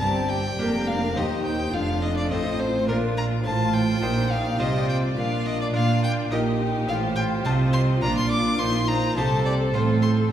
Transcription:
0.00 G1 G2 C4 G4 D5 A5
0.29 G5
0.58 F1 F2 A#3 D4 G4 A#4 D5
0.88 D4 F5
1.16 D#2 C4 D#4 G4 C5 D#5
1.45 G5
1.73 F1 F2 D4 F4 A4 F5
2.02 D#5
2.17 D5
2.30 A1 A2 C4 D#4 A4 D#5
2.60 C5
2.87 A#1 A#2 D4 F4 A#4
3.17 A#5
3.44 A1 A2 F4 C5 A5
3.74 G5
4.01 A#1 A#2 D#4 F4 G4 C5
4.31 D5 F5
4.59 C2 C3 C4 D#4 F4 C5 D#5
4.89 G5
5.16 A#1 A#2 D4 F4 F5
5.46 D#5
5.61 D5
5.74 A#2 A#3 D4 F4 A#4 F5
6.04 G5
6.30 A#1 A#2 D#4 G4 A#4 D#5
6.59 D#4
6.87 A1 A2 F4 C5 F5
7.16 G5
7.44 C2 C3 C4 D#4 F4 C5 D#5 A5
7.73 C6
8.02 A#1 A#2 D4 F4 A#4 D5 A#5
8.17 C6
8.31 D6
8.59 A#1 A#2 D#4 C5 C6
8.88 A#5
9.16 C2 C3 C4 D#4 G4 A4 C5 A5
9.45 D5
9.74 A1 A2 C4 F4 C5
10.02 C6

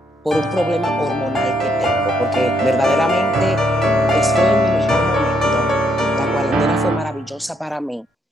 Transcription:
Already playing: D2 D3 A3 F4
0.31 D1 D2 D5 G5
0.57 D5 F5
0.83 G3 A#3 D4 D5 A5
1.10 E5 G5
1.35 G3 A#3 D4 D5 F5
1.60 C5 E5
1.84 G1 G2 D5 F5
2.09 E5 G5
2.34 G3 A#3 D4 D5 F5
2.59 C5 E5
2.84 G3 A#3 D4 A#4 D5
3.09 D5 F5
3.33 D1 D2 C#5 E5
3.58 A#4 D5
3.82 G3 A3 C#4 C#5 E5
4.09 D5 F5
4.35 G3 A3 C#4 C#5 E5
4.89 D1 D2 A#4 D5
5.14 A4 C#5
5.41 G3 A3 C#4 A#4 D5
5.69 A4 C#5
5.98 G3 A3 C#4 A#4 D5
6.26 F4 A4
6.52 D2 A2 F3 A3 D4 F4 D5

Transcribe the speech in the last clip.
por un problema hormonal que tengo, porque verdaderamente estoy en mi mejor momento. La cuarentena fue maravillosa para mí.